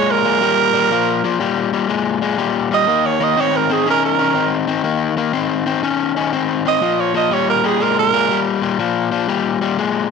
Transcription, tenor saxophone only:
0.00 0.13 C#5 medium
0.11 1.54 A#4 loud
2.74 3.08 D#5 medium
3.06 3.25 C#5 medium
3.23 3.42 D#5 medium
3.41 3.58 C#5 medium
3.56 3.74 A#4 medium
3.73 3.87 G#4 medium
3.90 4.04 A#4 medium
4.05 4.52 A#4 medium
6.68 7.02 D#5 medium
7.00 7.15 C#5 medium
7.17 7.35 D#5 medium
7.33 7.48 C#5 medium
7.50 7.68 A#4 medium
7.66 7.84 G#4 medium
7.82 7.97 A#4 medium
7.99 8.46 A#4 loud

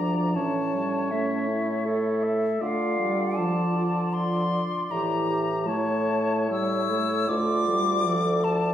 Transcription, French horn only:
0.00 0.37 F3 soft
0.36 0.76 E3 soft
0.74 1.13 G3 soft
1.12 2.61 A3 soft
2.62 2.99 A3 soft
3.00 3.40 G3 soft
3.38 4.64 F3 soft
4.91 5.69 E3 soft
5.67 6.50 A3 soft
6.51 6.92 G3 medium
6.90 7.28 A3 medium
7.29 7.66 A3 medium
7.68 8.07 G3 medium
8.06 8.74 F3 soft

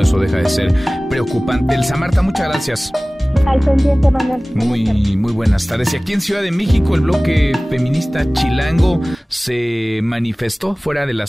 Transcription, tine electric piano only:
0.00 3.31 F3 medium
0.00 3.32 A#3 medium
0.00 3.32 C4 medium
0.04 3.33 D#4 medium
0.04 3.34 G4 medium
3.34 6.64 F3 medium
3.34 6.65 A#3 medium
3.34 6.66 C#4 medium
3.38 6.66 D#4 medium
3.38 6.67 G#4 medium
6.66 8.72 F3 medium
6.66 8.73 A#3 medium
6.66 8.74 C4 medium
6.71 8.74 D#4 medium
6.71 8.75 G4 medium
8.76 9.15 F3 medium
8.76 9.15 A#3 soft
8.76 9.15 C4 soft
8.76 9.15 D#4 soft
8.76 9.15 A#4 medium

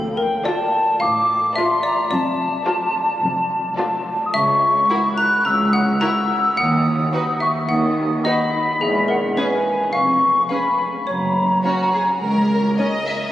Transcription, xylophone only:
0.00 0.15 A4 medium
0.17 0.43 A#4 medium
0.45 0.97 D5 medium
1.00 1.52 F5 medium
1.56 1.82 E5 medium
1.83 2.09 D5 medium
2.11 4.02 D5 medium
4.34 5.13 E5 medium
5.18 5.44 A#5 medium
5.45 5.71 A#5 medium
5.73 5.99 F#5 medium
6.01 6.53 A#5 medium
6.57 7.37 F#5 medium
7.40 7.67 E5 medium
7.69 8.21 F#5 medium
8.25 8.77 D#5 medium
8.81 9.07 G#4 medium
9.08 9.35 A#4 medium
9.37 9.89 B4 medium
9.93 10.45 F5 medium
10.49 11.02 F5 medium
11.07 12.75 C#5 medium
13.07 13.32 E5 medium

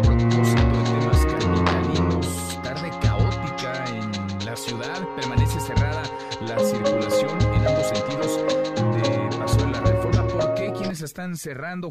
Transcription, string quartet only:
0.04 2.20 D#3 medium
0.04 2.20 A#3 medium
0.04 2.20 F#4 medium
2.21 4.38 F3 medium
2.21 4.38 C#4 medium
2.21 4.38 G#4 medium
4.40 6.56 C#3 medium
4.40 8.72 C4 medium
4.40 6.56 A#4 medium
6.59 10.90 D#3 medium
6.59 8.75 G#4 medium
8.76 10.90 A#2 medium
8.76 10.90 A#3 medium
8.76 10.90 F#4 medium

